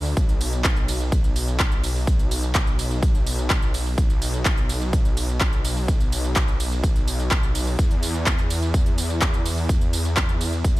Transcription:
0.00 0.15 D2 medium
0.05 tambourine soft
0.17 3.95 B1 medium
0.17 kick loud
0.17 closed hi-hat medium
0.17 tambourine soft
0.29 closed hi-hat soft
0.29 tambourine soft
0.41 open hi-hat loud
0.41 ride medium
0.41 tambourine medium
0.53 closed hi-hat soft
0.53 tambourine soft
0.64 kick loud
0.64 clap loud
0.64 closed hi-hat medium
0.64 tambourine soft
0.76 closed hi-hat soft
0.76 tambourine soft
0.88 open hi-hat loud
0.88 ride medium
0.88 tambourine medium
1.00 tambourine soft
1.12 kick loud
1.12 closed hi-hat medium
1.12 tambourine soft
1.24 closed hi-hat soft
1.24 tambourine soft
1.36 open hi-hat loud
1.36 ride medium
1.36 tambourine medium
1.48 closed hi-hat soft
1.48 tambourine soft
1.60 kick loud
1.60 clap loud
1.60 closed hi-hat loud
1.60 tambourine soft
1.72 closed hi-hat soft
1.72 tambourine soft
1.84 open hi-hat loud
1.84 ride medium
1.84 tambourine medium
1.96 tambourine soft
2.07 kick loud
2.07 closed hi-hat medium
2.07 tambourine soft
2.19 closed hi-hat soft
2.19 tambourine soft
2.31 open hi-hat loud
2.31 ride medium
2.31 tambourine medium
2.43 closed hi-hat soft
2.43 tambourine soft
2.55 kick loud
2.55 clap loud
2.55 closed hi-hat medium
2.55 tambourine soft
2.67 closed hi-hat soft
2.67 tambourine soft
2.79 open hi-hat loud
2.79 ride medium
2.79 tambourine medium
2.91 closed hi-hat soft
2.91 tambourine soft
3.03 kick loud
3.03 closed hi-hat medium
3.03 tambourine soft
3.15 closed hi-hat soft
3.15 tambourine soft
3.27 open hi-hat loud
3.27 ride medium
3.27 tambourine medium
3.38 closed hi-hat soft
3.38 tambourine soft
3.50 kick loud
3.50 clap loud
3.50 closed hi-hat medium
3.50 tambourine soft
3.62 closed hi-hat soft
3.62 tambourine soft
3.74 open hi-hat loud
3.74 ride medium
3.74 tambourine medium
3.86 tambourine soft
3.98 7.76 B1 medium
3.98 kick loud
3.98 closed hi-hat medium
3.98 tambourine soft
4.10 closed hi-hat soft
4.10 tambourine soft
4.22 open hi-hat loud
4.22 ride medium
4.22 tambourine medium
4.34 closed hi-hat soft
4.34 tambourine soft
4.45 kick loud
4.45 clap loud
4.45 closed hi-hat medium
4.45 tambourine soft
4.57 closed hi-hat soft
4.57 tambourine soft
4.69 open hi-hat medium
4.69 ride medium
4.69 tambourine medium
4.81 closed hi-hat soft
4.81 tambourine soft
4.93 kick loud
4.93 closed hi-hat medium
4.93 tambourine soft
5.05 closed hi-hat soft
5.05 tambourine soft
5.17 open hi-hat loud
5.17 ride medium
5.17 tambourine medium
5.29 closed hi-hat soft
5.29 tambourine soft
5.41 kick loud
5.41 clap loud
5.41 closed hi-hat medium
5.41 tambourine soft
5.53 closed hi-hat soft
5.53 tambourine soft
5.65 open hi-hat loud
5.65 ride medium
5.65 tambourine medium
5.77 tambourine soft
5.88 kick loud
5.88 closed hi-hat medium
5.88 tambourine soft
6.00 closed hi-hat soft
6.00 tambourine soft
6.12 open hi-hat loud
6.12 ride medium
6.12 tambourine medium
6.24 closed hi-hat soft
6.24 tambourine soft
6.36 kick loud
6.36 clap loud
6.36 closed hi-hat medium
6.36 tambourine soft
6.48 closed hi-hat soft
6.48 tambourine soft
6.60 open hi-hat medium
6.60 ride medium
6.60 tambourine medium
6.72 closed hi-hat soft
6.72 tambourine soft
6.84 kick loud
6.84 closed hi-hat loud
6.84 tambourine soft
6.96 closed hi-hat soft
6.96 tambourine soft
7.08 open hi-hat loud
7.08 ride medium
7.08 tambourine medium
7.19 closed hi-hat soft
7.19 tambourine soft
7.31 kick loud
7.31 clap loud
7.31 closed hi-hat medium
7.31 tambourine soft
7.43 closed hi-hat soft
7.43 tambourine soft
7.55 open hi-hat medium
7.55 ride medium
7.55 tambourine medium
7.67 tambourine soft
7.79 10.79 E2 medium
7.79 kick loud
7.79 closed hi-hat loud
7.79 tambourine soft
7.91 closed hi-hat soft
7.91 tambourine soft
8.03 open hi-hat loud
8.03 ride medium
8.03 tambourine medium
8.15 closed hi-hat soft
8.15 tambourine soft
8.26 kick loud
8.26 clap loud
8.26 closed hi-hat loud
8.26 tambourine soft
8.38 closed hi-hat soft
8.38 tambourine soft
8.50 open hi-hat medium
8.50 ride medium
8.50 tambourine medium
8.62 closed hi-hat soft
8.62 tambourine soft
8.74 kick loud
8.74 closed hi-hat loud
8.74 tambourine soft
8.86 closed hi-hat soft
8.86 tambourine soft
8.98 open hi-hat loud
8.98 ride medium
8.98 tambourine medium
9.10 closed hi-hat soft
9.10 tambourine soft
9.22 kick loud
9.22 clap loud
9.22 closed hi-hat loud
9.22 tambourine soft
9.34 closed hi-hat soft
9.34 tambourine soft
9.46 open hi-hat medium
9.46 ride medium
9.46 tambourine medium
9.58 tambourine soft
9.69 kick loud
9.69 closed hi-hat loud
9.69 tambourine soft
9.81 closed hi-hat soft
9.81 tambourine soft
9.93 open hi-hat loud
9.93 ride medium
9.93 tambourine medium
10.05 closed hi-hat soft
10.05 tambourine soft
10.17 kick loud
10.17 clap loud
10.17 closed hi-hat loud
10.17 tambourine soft
10.29 closed hi-hat soft
10.29 tambourine soft
10.41 open hi-hat medium
10.41 ride medium
10.41 tambourine medium
10.53 closed hi-hat soft
10.53 tambourine soft
10.64 kick loud
10.64 closed hi-hat loud
10.64 tambourine soft
10.76 closed hi-hat soft

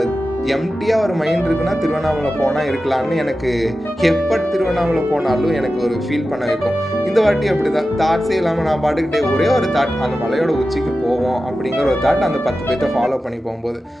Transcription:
0.00 0.92 G4 medium
0.05 0.33 C#2 medium
0.38 0.59 B3 soft
0.38 0.59 C#4 soft
0.38 0.59 E4 soft
0.70 0.98 F#2 medium
0.70 0.98 A#3 medium
1.03 1.24 G3 soft
1.03 1.24 A#3 soft
1.03 1.25 E4 soft
1.03 1.25 F#4 soft
1.25 1.36 E5 medium
1.36 1.64 B1 medium
1.36 1.64 B2 medium
1.36 2.02 D5 loud
1.68 1.90 A3 soft
1.68 1.90 B3 soft
1.68 1.90 D4 soft
2.02 2.30 F#1 medium
2.02 2.22 B4 medium
2.23 2.34 E5 medium
2.34 2.55 A3 soft
2.34 2.55 B3 soft
2.34 2.56 D4 soft
2.34 2.56 D5 medium
2.57 2.62 C5 medium
2.67 2.95 F#2 medium
2.67 2.95 F#3 medium
2.67 2.86 B4 medium
2.87 2.99 A4 medium
3.00 3.21 F#3 soft
3.00 3.21 A3 soft
3.00 3.21 E4 soft
3.00 3.32 C5 medium
3.33 3.60 B1 medium
3.65 3.86 A3 soft
3.65 3.86 B3 soft
3.65 3.86 D#4 soft
3.65 3.87 G4 soft
3.85 3.91 D#5 medium
3.97 4.25 E2 medium
3.97 4.59 D5 loud
4.29 4.51 G3 soft
4.29 4.51 D4 soft
4.29 4.52 E4 soft
4.29 4.52 F#4 soft
4.62 4.91 B1 medium
4.62 4.84 B4 medium
4.84 5.14 A4 medium
4.95 5.17 G3 soft
4.95 5.17 D4 soft
4.95 5.17 E4 soft
4.95 5.17 F#4 soft
5.18 6.15 F#4 medium
5.28 5.56 A1 medium
5.28 5.56 A2 medium
5.61 5.82 G3 soft
5.61 5.83 A3 soft
5.61 5.83 B3 soft
5.61 5.83 C4 soft
5.61 5.83 D4 soft
5.94 6.22 G#2 medium
5.94 6.22 C4 medium
6.25 6.48 G#3 soft
6.25 6.48 C4 soft
6.25 6.48 D4 soft
6.25 6.48 F#4 soft
6.48 6.53 D#5 medium
6.59 6.87 G2 medium
6.59 7.22 D5 loud
6.92 7.13 A3 soft
6.92 7.14 B3 soft
6.92 7.14 E4 soft
6.92 7.14 G4 soft
7.24 7.53 D2 medium
7.24 7.53 D3 medium
7.24 7.45 B4 medium
7.46 7.76 G4 medium
7.57 7.79 A3 soft
7.57 7.79 B3 soft
7.57 7.79 E4 soft
7.57 7.79 G4 soft
7.79 8.77 A4 medium
7.91 8.19 A1 medium
7.91 8.19 A2 medium
8.24 8.45 A3 soft
8.24 8.45 C4 soft
8.24 8.46 G4 soft
8.56 8.85 D2 medium
8.56 8.84 F#3 medium
8.89 9.10 C4 soft
8.89 9.11 D4 soft
8.89 9.11 E4 soft
8.89 9.11 F#4 soft
9.11 9.16 E5 medium
9.22 9.50 G2 medium
9.22 9.50 B3 medium
9.22 9.83 D5 loud
9.55 9.76 A3 soft
9.55 9.76 B3 soft
9.55 9.76 E4 soft
9.55 9.76 G4 soft
9.87 10.15 D2 medium
9.87 10.07 B4 medium
10.06 10.40 A4 medium
10.20 10.41 A3 soft
10.20 10.42 B3 soft
10.20 10.42 E4 soft
10.20 10.42 G4 soft
10.40 11.34 G4 medium
10.54 10.81 C#2 medium
10.86 11.07 B3 soft
10.86 11.07 C#4 soft
10.86 11.07 E4 medium
11.18 11.46 F#2 medium
11.18 11.46 A#3 medium
11.50 11.72 G3 soft
11.50 11.72 A#3 soft
11.50 11.72 E4 soft
11.50 11.72 F#4 medium
11.71 11.82 E5 medium
11.83 12.11 B1 medium
11.83 12.44 D5 loud
12.15 12.37 A3 soft
12.15 12.37 B3 soft
12.15 12.38 D4 soft
12.47 12.77 F#1 medium
12.47 12.68 B4 medium
12.67 12.73 E5 medium
12.79 13.03 A3 soft
12.79 13.03 B3 soft
12.79 13.03 D4 medium
12.79 13.00 D5 medium
13.01 13.07 C5 medium

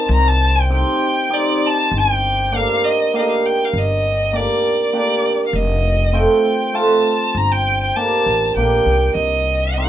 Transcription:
0.00 0.12 A5 medium
0.09 0.82 C2 loud
0.09 0.29 A#5 medium
0.28 0.57 A5 loud
0.55 0.70 G5 medium
0.69 1.00 C4 medium
0.69 1.00 D#4 soft
0.69 1.00 G4 medium
0.69 1.35 G5 medium
1.29 1.60 C4 medium
1.29 1.61 D#4 medium
1.29 1.60 G4 medium
1.29 1.67 D5 medium
1.66 1.94 A5 medium
1.91 2.64 G1 medium
1.99 2.57 G5 loud
2.52 2.82 A#3 medium
2.52 2.82 D4 medium
2.52 2.82 G4 medium
2.52 2.86 F5 loud
2.84 3.13 D#5 medium
3.13 3.43 A#3 medium
3.13 3.43 D4 medium
3.13 3.43 G4 medium
3.13 3.19 F5 medium
3.18 3.30 D#5 medium
3.29 3.47 F5 medium
3.46 3.66 G5 medium
3.65 3.80 F5 medium
3.73 4.46 G1 loud
3.78 4.37 D#5 medium
4.33 4.63 A#3 medium
4.33 4.63 D4 soft
4.33 4.63 G4 medium
4.33 4.95 D5 medium
4.93 5.23 A#3 medium
4.93 5.23 D4 medium
4.93 5.24 G4 medium
4.98 5.38 D5 medium
5.46 5.57 F5 medium
5.53 6.26 F1 loud
5.53 6.16 D#5 medium
6.13 6.44 A3 medium
6.13 6.44 C4 medium
6.13 6.44 F4 medium
6.13 6.77 G5 medium
6.73 7.04 A3 medium
6.73 7.04 C4 medium
6.73 7.04 F4 medium
6.73 7.39 A5 medium
7.35 7.89 G1 loud
7.35 7.53 A#5 medium
7.52 7.81 G5 medium
7.82 7.98 G5 medium
7.96 8.26 A#3 medium
7.96 8.26 D4 soft
7.96 8.26 G4 medium
7.96 8.55 A5 medium
8.26 8.53 A1 medium
8.56 8.83 A#1 medium
8.56 8.87 A#3 medium
8.56 8.87 D4 medium
8.56 8.87 G4 medium
8.56 9.12 G5 medium
8.86 9.13 C2 medium
9.14 9.88 C2 medium
9.14 9.75 D#5 medium
9.73 9.88 C4 medium
9.73 9.88 D#4 medium
9.73 9.88 G5 medium
9.78 9.88 G4 medium

